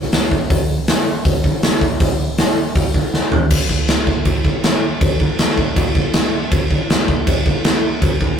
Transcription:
0.12 snare, open hi-hat
0.31 kick
0.50 kick, open hi-hat
0.88 snare, open hi-hat
1.25 kick, open hi-hat
1.44 kick
1.63 snare, open hi-hat
1.81 kick
2.00 kick, open hi-hat
2.38 snare, open hi-hat
2.75 kick, open hi-hat
2.94 kick
3.14 snare
3.32 floor tom
3.51 kick, crash
3.69 kick
3.88 snare, crash
4.07 kick
4.25 kick, crash
4.45 kick
4.64 snare, crash
5.01 kick, crash
5.20 kick
5.39 snare, crash
5.58 kick
5.76 kick, crash
5.95 kick
6.13 snare, crash
6.52 kick, crash
6.71 kick
6.90 snare, crash
7.08 kick
7.27 kick, crash
7.46 kick
7.64 snare, crash
8.02 kick, crash
8.21 kick

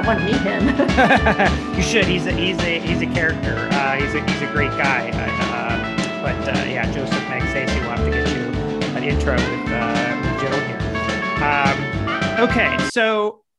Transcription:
0.02 E1 E2 B2 E3 G#3 D4 E4 G#5, kick, snare
0.17 E3 G#3 D4 E4 G#5, snare
0.30 E2 C#3 E3 G#3 D4 E4 F#5, kick, snare, hi-hat pedal
0.45 E3 G#3 D4 E4 E5, muted upright bass stroke, snare
0.59 B1 E2 B2 E3 G#3 D4 E4, kick, snare
0.73 E3 G#3 D4 E4, muted upright bass stroke, snare
0.87 C#2 E2 C#3 E3 G#3 C#5, kick, snare, hi-hat pedal
1.02 E3 G#3 D4 E4 D5, snare
1.16 D2 D3 A3 C4 F#4, kick, snare
1.31 A3 C4 F#4, muted upright bass stroke, snare
1.44 D2 D3 A3 B3 C4 F#4, kick, snare, hi-hat pedal
1.58 A3 C4 F#4, muted upright bass stroke, snare
1.67 snare
1.72 C2 D3 A3 C4 F#4, kick, snare
1.81 snare
1.87 C4 F#4, muted upright bass stroke, snare
1.91 A3
2.01 B1 D3 A3 B3 C4 F#4, kick, snare, hi-hat pedal
2.15 A3 C4 F#4, snare
2.29 A1 A2 E3 G3 C#4 E4, kick, snare
2.43 G3 C#4 E4, snare
2.58 A2 E3 F#3 G3 C#4 E4, kick, snare, hi-hat pedal
2.72 G3 C#4 E4, muted upright bass stroke, snare
2.80 snare
2.86 E1 E2 B2 E3 G#3 D4 E4, kick, snare
3.00 E3 G#3 D4 E4
3.14 E2 C#3 E3 G#3 D4 E4, kick, hi-hat pedal, mid tom
3.29 E3 G#3 D4 E4, muted upright bass stroke, floor tom
3.43 A1 A2 E3 G3 C#4 E4, kick, snare
3.57 G3 C#4 E4 E5, snare
3.71 A2 E3 F#3 G3 E4, snare, hi-hat pedal
3.84 G3 C#4 E4 C5, muted upright bass stroke, snare
3.99 E1 A2 E3 G3 C#4 E4 A4, kick, snare
4.12 G3 C#4 E4 G4, snare
4.27 A2 E3 F#3 G3 C#4 E4, snare, hi-hat pedal
4.42 G3 C#4 E4, muted upright bass stroke, snare
4.56 A1 A2 E3 G3 C#4 E4, kick, snare
4.68 G3 C#4 E4, snare
4.77 snare
4.84 A2 E3 F#3 G3 C#4 E4, snare, hi-hat pedal
4.98 G3 C#4 E4, muted upright bass stroke, snare
5.12 E1 A2 E3 G3 C#4 E4, kick, snare
5.26 G3 C#4 E4 C#5, snare
5.34 snare
5.39 A2 E3 F#3 G3 C#4 E4, snare, hi-hat pedal
5.53 G3 C#4 E4 B4, muted upright bass stroke, snare
5.69 A1 A2 E3 G3 C#4 E4 B4, kick, snare
5.83 G3 C#4 E4 E5, snare
5.97 A2 E3 F#3 G3 C#4 E4 E5, snare, hi-hat pedal
6.12 G3 C#4 E4, muted upright bass stroke, snare
6.25 E1 A2 E3 G3 C#4 E4, kick, snare
6.40 G3 C#4 E4, snare
6.54 A2 E3 F#3 G3 C#4 E4, snare, hi-hat pedal
6.68 G3 C#4 E4, muted upright bass stroke, snare
6.83 A1 A2 E3 G3 C#4 E4, kick, snare
6.97 G3 C#4 E4, snare
7.05 snare
7.11 A2 E3 F#3 G3 C#4 G4, snare, hi-hat pedal
7.15 E4
7.25 G3 C#4 E4, muted upright bass stroke, snare
7.40 B1 A2 E3 G3 C#4 E4 A4, kick, snare
7.53 G3 C#4 E4, muted upright bass stroke, snare
7.67 C#2 A2 E3 F#3 G3 C#4 C5, snare, hi-hat pedal
7.71 E4
7.82 G3 C#4 E4 E5, muted upright bass stroke, snare
7.96 D2 D3 A3 C4 F#4, kick, snare
8.10 A3 C4 F#4 A5, snare
8.19 snare
8.24 D3 A3 B3 C4 F#4 F#5, snare, hi-hat pedal
8.39 A3 C4 F#4, snare
8.53 A1 D3 A3 C4 F#4, kick, snare
8.67 A3 C4 F#4, snare
8.80 D3 A3 B3 C4 F#4, snare, hi-hat pedal
8.94 C4 F#4, muted upright bass stroke, snare
8.98 A3
9.09 D2 D3 A3 C4 F#4, kick, snare
9.22 A3 C4 F#4, snare
9.37 D3 A3 B3 C4 F#4 C5, snare, hi-hat pedal
9.52 A3 C4 F#4, snare
9.66 A1 D3 A3 C4 F#4 A4, kick, snare
9.80 A3 C4 D4 F#4, snare
9.89 snare
9.94 D3 A3 B3 C4 F#4 A4, snare, hi-hat pedal
10.08 A3 C4 F#4 C5, muted upright bass stroke, snare
10.23 A1 A2 E3 G3 C#4 E4, kick, snare
10.37 G3 C#4 E4 G4, snare
10.45 snare
10.51 A2 E3 F#3 G3 C#4 E4 A4, snare, hi-hat pedal
10.65 G3 C#4 E4, muted upright bass stroke, snare
10.80 E1 A2 E3 G3 C#4 E4, kick, snare
10.93 G3 C#4 E4 C#5, snare
11.02 snare
11.08 A2 E3 F#3 G3 C#4 E4 A4, snare, hi-hat pedal
11.22 G3 C#4 E4 C#5, muted upright bass stroke, snare
11.36 A1 A2 E3 G3 C#4 E4 A4, kick, snare
11.50 G3 C#4 E4 C#5, muted upright bass stroke, snare
11.59 snare
11.63 A1 A2 E3 F#3 G3 C#4 E4 A4, snare, hi-hat pedal
11.78 G3 C#4 E4 A4, muted upright bass stroke, snare
11.92 G1 A2 E3 G3 C#4 E4, kick, snare
12.06 G3 C#4 E4 E5 G5, muted upright bass stroke, snare
12.21 F#1 A2 E3 F#3 G3 C#4 E4 E5 G5, snare, hi-hat pedal
12.35 G3 C#4 E4 E5 G5, muted upright bass stroke, snare
12.49 E1 E2 B2 E3 G#3 D4 E4 C5 E5, kick, snare
12.63 E3 G#3 D4 E4 C5 E5, snare
12.77 E2 C#3 E3 G#3 D4 E4 C5 E5, snare, hi-hat pedal

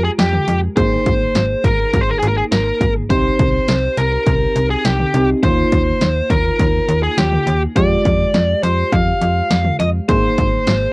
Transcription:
Already playing: G#3 F4 G4
0.04 G#4
0.19 F2 G4, snare, closed hi-hat
0.33 mid tom
0.48 F2, closed hi-hat
0.77 G#1 A#3 D#4 G#4 C5, kick, closed hi-hat
1.06 G#1, kick, closed hi-hat
1.35 G#1, snare, closed hi-hat
1.64 G#1 A#4, kick, closed hi-hat
1.93 G#1, kick, closed hi-hat
2.01 C5
2.10 A#4
2.19 G#1 G#4, closed hi-hat
2.28 A#4
2.37 G#4
2.52 G#1 A#4, snare, closed hi-hat
2.81 G#1, kick, closed hi-hat
3.10 C2 C4 D#4 G4 C5, kick, closed hi-hat
3.39 C2, kick, closed hi-hat
3.68 C2, snare, closed hi-hat
3.97 C2 A#4, closed hi-hat
4.26 C2, kick, closed hi-hat
4.56 C2, closed hi-hat
4.70 G#4
4.85 C2 G4, snare, closed hi-hat
4.99 mid tom
5.14 C2 C4 D#4 G4, closed hi-hat
5.43 D#2 A#3 D#4 F4 C5, kick, closed hi-hat
5.72 D#2, kick, closed hi-hat
6.01 D#2, snare, closed hi-hat
6.30 D#2 A#4, kick, closed hi-hat
6.59 D#2, kick, closed hi-hat
6.88 D#2, closed hi-hat
7.03 G#4
7.18 D#2 G4, snare, closed hi-hat
7.32 mid tom
7.47 D#2, closed hi-hat
7.76 F2 G#3 F4 G4 D5, kick, closed hi-hat
8.05 F2, kick, closed hi-hat
8.34 F2, snare, closed hi-hat
8.63 F2 C5, closed hi-hat
8.92 F2 F5, kick, closed hi-hat
9.22 F2, closed hi-hat
9.51 F2, snare, closed hi-hat
9.65 mid tom
9.80 F2 D#5, closed hi-hat
10.09 G#1 A#3 D#4 G#4 C5, kick, closed hi-hat
10.38 G#1, kick, closed hi-hat
10.67 G#1, snare, closed hi-hat

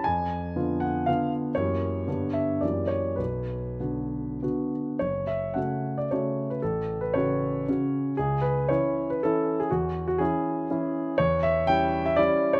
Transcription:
0.04 F2 G#5
0.56 D3 B3 F4
0.80 F#5
1.06 D3 B3 F4 F5
1.55 F#2 E3 A#3 G4 C#5
2.07 G2 D3 B3 G4
2.33 E5
2.61 F#2 E3 A#3 G4 D5
2.87 C#5
3.16 B1 B4
3.80 D3 B3 F#4
4.42 D3 B3 F#4
4.99 F#1 C#5
5.27 E5
5.54 C#3 A3 F#4 F#5
5.98 D5
6.11 C#3 A3 F#4 C#5
6.50 B4
6.62 A1 A4
7.01 B4
7.14 C#3 C#4 F#4 C#5
7.68 C#3 C#4 F#4
8.17 C#2 G#4
8.41 B4
8.69 E3 C#4 E4 C#5
9.10 B4
9.23 E3 C#4 E4 A4
9.60 G#4
9.71 E2 F#4
10.08 F#4
10.18 E3 C#4 E4 G#4
10.71 E3 C#4 E4
11.18 E2 C#5
11.43 E5
11.67 G3 C#4 E4 G5
12.06 E5
12.16 G3 C#4 E4 D5
12.53 C#5

